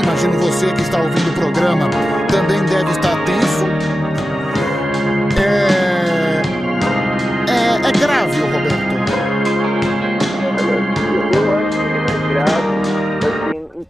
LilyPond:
<<
  \new Staff \with { instrumentName = "Tonewheel organ" } { \time 6/8 \key des \lydian \tempo 4. = 53 << { r2 f''16 des''16 bes'16 aes'16~ | aes'16 r2 r8. | r2 f''16 aes''16 g''16 f''16~ | f''16 r4. r16 ees''16 f''8 aes''16~ |
aes''16 r2 r8. | r2. | } \\ { <aes des' f' bes'>2. | <aes des' ees' aes' bes'>4. <g des' ees' bes'>4. | <aes des' fes' f' c''>2. | <aes ees' f' bes' c''>2. |
<aes des' ees' f' c''>2. | <aes c' ees' c''>4. <g bes ees' aes' bes'>4. | } >> }
  \new Staff \with { instrumentName = "Clean electric guitar" } { \time 6/8 \key des \lydian r2. | r8. <ees' c''>16 <des' bes'>16 <c' aes'>16 <bes g'>16 <g ees'>4~ <g ees'>16 | r2. | r2. |
r8 <ees' c''>16 <des' bes'>16 <c' aes'>16 <bes g'>8 <aes f'>4~ <aes f'>16 | r2. | }
  \new Staff \with { instrumentName = "Grand piano" } { \time 6/8 \key des \lydian << { r2 <g'' bes''>8 <f'' aes''>16 <des'' f''>16~ | <des'' f''>16 r2 r8. | r2. | r2. |
r2. | r2. | } \\ { <bes f' aes' c'' des''>2. | <bes ees' aes' des''>4. <bes ees' g' des''>4. | <aes des' f' ces'' c''>2. | <aes ees' f' c''>2. |
<aes des' ees' f' c''>2. | <aes c' ees' c''>4. <g bes ees' aes' bes'>4. | } >> }
  \new Staff \with { instrumentName = "Grand piano" } { \clef bass \time 6/8 \key des \lydian des4. r4. | ees4. ees4. | des4. r4. | c4. r4. |
des4. r4. | ees4. bes,4. | }
  \new Staff \with { instrumentName = "Slap bass" } { \clef bass \time 6/8 \key des \lydian des,4. c,4 d,8 | ees,4. ees,4 c,8 | des,4. c,4 ces,8 | c,4. bes,,4 c,8 |
des,4. c,4 d,8 | ees,4. ees,4 d,8 | }
  \new DrumStaff \with { instrumentName = "Drums" } \drummode { \time 6/8 <hh bd>8 hh8 <hh bd>8 <hh sn>8 hh8 <hh bd>8 | <hh bd>8 hh8 <hh bd>8 <hh sn>8 <hh sn>8 <hh bd>8 | <hh bd>8 hh8 <hh bd>8 <hh sn>8 hh8 <hh bd>8 | <hh bd>8 hh8 hh8 <hh sn>8 <hh sn>8 <hh bd>8 |
<hh bd>8 hh8 <hh bd>8 <hh sn>8 hh8 <hh bd>8 | <hh bd>8 hh8 <hh bd>8 <hh sn>8 <hh sn>8 <hh bd>8 | }
>>